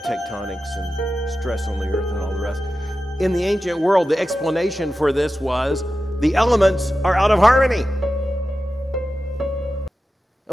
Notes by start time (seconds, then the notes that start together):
Already playing: G5 G6
0.05 C#2 F5
0.98 A#4
1.94 G#4
3.85 C#2
4.30 C#5
5.71 G#4
6.65 C#5
7.56 C5
8.02 C#5
8.94 C5
9.40 C#5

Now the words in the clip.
tectonics and stress on the earth and all the rest. In the ancient world, the explanation for this was the elements are out of harmony. It